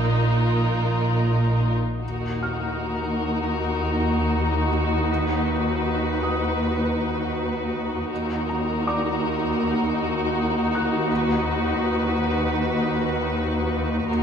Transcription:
Already playing: double bass section A#1, cello section A#2, viola section D#4, violin section F4 A#4 D#6 E6 F#6
2.02 double bass section D#2, cello section D#2, viola section D#4, violin section F#4 A#4
2.43 felt piano F6
5.09 violin section B4
6.23 felt piano D#6
8.10 double bass section D#2, cello section D#2, viola section D#4, violin section F#4 A#4
8.49 felt piano A#5
8.87 felt piano D5 D6
10.75 felt piano F#6
11.10 violin section B4
14.08 cello section D#2, double bass section D#2, viola section D#4, violin section F#4 A#4 A#5 C7

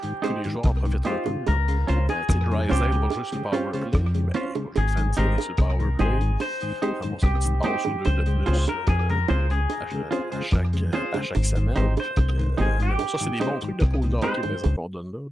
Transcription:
Already playing: clean electric guitar G4
0.03 tonewheel organ G#2 D#3, closed hi-hat
0.22 tonewheel organ G#3 C4 G4, clean electric guitar D#4 G4 C5, closed hi-hat, high bongo
0.44 tonewheel organ G#2 D#3, closed hi-hat
0.63 fingered electric bass C2, kick, cross-stick, closed hi-hat
0.85 tonewheel organ G#2 D#3, closed hi-hat
1.05 tonewheel organ G#3 C4 G4, clean electric guitar D#4 F4 G4 C5, closed hi-hat, low bongo
1.26 tonewheel organ G#2 D#3, closed hi-hat, high bongo
1.47 fingered electric bass C#2, clean electric guitar A#4, closed hi-hat, high bongo
1.68 tonewheel organ C#3 G#3, closed hi-hat
1.87 fingered electric bass C#2, tonewheel organ C4 C#4 F4, clean electric guitar C#4 F4 C5, closed hi-hat
2.09 clean electric guitar G#4, closed hi-hat, high bongo
2.29 fingered electric bass F2, kick, cross-stick, closed hi-hat, high bongo
2.51 tonewheel organ C#3 G#3, closed hi-hat
2.69 fingered electric bass C#2, tonewheel organ C4 C#4 F4, clean electric guitar C#4 F4 G4 C5, closed hi-hat, low bongo
2.92 tonewheel organ C#3 G#3, closed hi-hat
3.10 closed hi-hat, high bongo
3.32 tonewheel organ C#3 G#3, closed hi-hat
3.52 tonewheel organ C4 C#4 F4, clean electric guitar C#4 F4 C5, closed hi-hat, high bongo
3.73 tonewheel organ C#3 G#3, clean electric guitar C#4 F4 C5, closed hi-hat
3.93 fingered electric bass F2, kick, cross-stick, closed hi-hat
4.14 tonewheel organ C#3 G#3, closed hi-hat
4.34 tonewheel organ C4 C#4 F4, clean electric guitar C#4 F4 C5, closed hi-hat, low bongo
4.55 tonewheel organ C#3 G#3, closed hi-hat, high bongo
4.76 fingered electric bass G#1, clean electric guitar G#4, closed hi-hat, high bongo
4.97 tonewheel organ G#2 D#3, closed hi-hat
5.17 fingered electric bass G#1, tonewheel organ G#3 C4 G4, clean electric guitar D#4 G4 A#4 C5, closed hi-hat
5.38 closed hi-hat, high bongo
5.57 fingered electric bass C2, kick, cross-stick, closed hi-hat, high bongo
5.79 tonewheel organ G#2 D#3, closed hi-hat
5.99 fingered electric bass G#1, tonewheel organ G#3 C4 G4, clean electric guitar D#4 G4 G#4 C5, closed hi-hat, low bongo
6.21 tonewheel organ G#2 D#3, closed hi-hat
6.40 clean electric guitar C5, closed hi-hat, high bongo
6.61 tonewheel organ G#2 D#3, closed hi-hat
6.82 tonewheel organ G#3 C4 G4, clean electric guitar D#4 G4 C5, closed hi-hat, high bongo
7.02 tonewheel organ G#2 D#3, closed hi-hat
7.22 fingered electric bass C2, clean electric guitar G4, kick, cross-stick, closed hi-hat
7.43 tonewheel organ G#2 D#3, closed hi-hat
7.63 tonewheel organ G#3 C4 G4, clean electric guitar D#4 G4 C5, closed hi-hat, low bongo
7.84 tonewheel organ G#2 D#3, closed hi-hat, high bongo
8.05 fingered electric bass C#2, clean electric guitar C5, closed hi-hat, high bongo
8.26 tonewheel organ C#3 G#3, closed hi-hat
8.46 fingered electric bass C#2, tonewheel organ C4 C#4 F4, clean electric guitar F4 G#4 C5, closed hi-hat
8.67 clean electric guitar A#4, closed hi-hat, high bongo
8.87 fingered electric bass F2, clean electric guitar G#4, kick, cross-stick, closed hi-hat, high bongo
9.09 tonewheel organ C#3 G#3, clean electric guitar A#4, closed hi-hat
9.28 fingered electric bass C#2, tonewheel organ C4 C#4 F4, clean electric guitar F4 G#4 C5, closed hi-hat, low bongo
9.50 tonewheel organ C#3 G#3, clean electric guitar G#4, closed hi-hat
9.70 closed hi-hat, high bongo
9.90 tonewheel organ C#3 G#3, closed hi-hat
10.11 tonewheel organ C4 C#4 F4, clean electric guitar F4 G#4 C5, closed hi-hat, high bongo
10.32 tonewheel organ C#3 G#3, clean electric guitar F4 G#4 C5, closed hi-hat
10.51 fingered electric bass F2, kick, cross-stick, closed hi-hat
10.73 tonewheel organ C#3 G#3, closed hi-hat
10.93 tonewheel organ C4 C#4 F4, clean electric guitar F4 G#4 C5, closed hi-hat, low bongo
11.14 tonewheel organ C#3 G#3, closed hi-hat, high bongo
11.35 fingered electric bass G#1, closed hi-hat, high bongo
11.55 tonewheel organ G#2 D#3, closed hi-hat
11.76 fingered electric bass G#1, tonewheel organ G#3 C4 G4, clean electric guitar D#4 G4 C5, closed hi-hat
11.97 clean electric guitar C5, closed hi-hat, high bongo
12.16 fingered electric bass C2, kick, cross-stick, closed hi-hat, high bongo
12.38 tonewheel organ G#2 D#3, closed hi-hat
12.57 fingered electric bass G#1, tonewheel organ G#3 C4 G4, clean electric guitar D#4 G4 G#4 C5, closed hi-hat, low bongo
12.79 tonewheel organ G#2 D#3, clean electric guitar G4, closed hi-hat
12.99 closed hi-hat, high bongo
13.20 tonewheel organ G#2 D#3, closed hi-hat
13.40 tonewheel organ G#3 C4 G4, clean electric guitar D#4 G4 C5, closed hi-hat, high bongo
13.61 tonewheel organ G#2 D#3, closed hi-hat
13.80 fingered electric bass C2, kick, cross-stick, closed hi-hat
14.02 tonewheel organ G#2 D#3, closed hi-hat
14.21 tonewheel organ G#3 C4 G4, clean electric guitar D#4 G4 C5, closed hi-hat, low bongo
14.43 tonewheel organ G#2 D#3, closed hi-hat, high bongo
14.64 fingered electric bass C#2, closed hi-hat, high bongo

